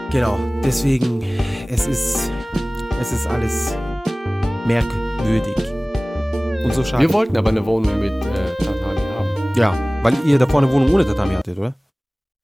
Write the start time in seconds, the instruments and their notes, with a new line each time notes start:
Already playing: clean electric guitar F3 A#3 D4 G4, harmonica A#4
0.09 analog synth bass D2
0.16 harmonica A4
0.25 reed electric piano A#3 F4 A#4, closed hi-hat
0.63 analog synth bass G1, clean electric guitar F3 A#3 D4 G4, closed hi-hat
1.01 reed electric piano A#3 F4 A4, snare, closed hi-hat
1.22 analog synth bass G2
1.39 clean electric guitar F3 A#3 D4 G4, kick, closed hi-hat
1.60 analog synth bass G1
1.77 analog synth bass G1, reed electric piano A#3 F4 A4, harmonica F4 A4 C5, kick, closed hi-hat
2.15 clean electric guitar F3 A#3 D4 G4, harmonica F4 G4 A#4, closed hi-hat
2.39 snare
2.53 analog synth bass F1, reed electric piano A#3 F4 A#4, snare, closed hi-hat
2.91 clean electric guitar F3 A#3 D4 G4, kick, closed hi-hat
3.12 analog synth bass D2
3.29 reed electric piano A#3 F4 A4, harmonica G4, closed hi-hat
3.67 analog synth bass G1, clean electric guitar F3 A#3 D4 G4, harmonica A#3 D4 F4, closed hi-hat
4.05 reed electric piano A#3 F4 A4, harmonica G4, snare, closed hi-hat
4.26 analog synth bass G2
4.43 clean electric guitar F3 A#3 D4 G4, harmonica A#4, kick, closed hi-hat
4.64 analog synth bass G1
4.81 analog synth bass G1, reed electric piano A#3 F4 A#4, kick, closed hi-hat
5.19 clean electric guitar F3 A#3 D4 G4, harmonica C5, closed hi-hat
5.56 analog synth bass F1, reed electric piano A#3 F4 A4, snare, closed hi-hat
5.60 harmonica D5
5.95 clean electric guitar F3 A#3 D4 G4, kick, closed hi-hat
6.15 analog synth bass D2
6.33 reed electric piano A#3 F4 A4, closed hi-hat
6.58 harmonica C5
6.70 analog synth bass G1, clean electric guitar F3 A#3 D4 G4, closed hi-hat
7.08 reed electric piano A#3 F4 A4, snare, closed hi-hat
7.29 analog synth bass G2
7.46 clean electric guitar F3 A#3 D4 G4, kick, closed hi-hat
7.67 analog synth bass G1
7.84 analog synth bass C2, reed electric piano C4 D#4 A#4, harmonica A#4 C5 D#5, kick, closed hi-hat
8.21 clean electric guitar A#3 D#4 G4, harmonica C5, closed hi-hat
8.45 snare
8.59 analog synth bass A#1, reed electric piano D4 D#4 A#4, snare, closed hi-hat
8.97 clean electric guitar A#3 D#4 G4, kick, closed hi-hat
9.19 analog synth bass G2
9.36 reed electric piano D4 D#4 A#4, harmonica A#4, closed hi-hat
9.72 analog synth bass C2, clean electric guitar A#3 D#4 G4, harmonica G4, closed hi-hat
10.11 reed electric piano D4 D#4 A#4, harmonica F4 G4 A#4, snare, closed hi-hat
10.32 analog synth bass C3
10.49 clean electric guitar A#3 D#4 G4, harmonica C5, kick, closed hi-hat
10.70 analog synth bass C2
10.87 analog synth bass C2, reed electric piano D4 D#4 A#4, kick, closed hi-hat
11.25 clean electric guitar A#3 D#4 G4, harmonica D#5, closed hi-hat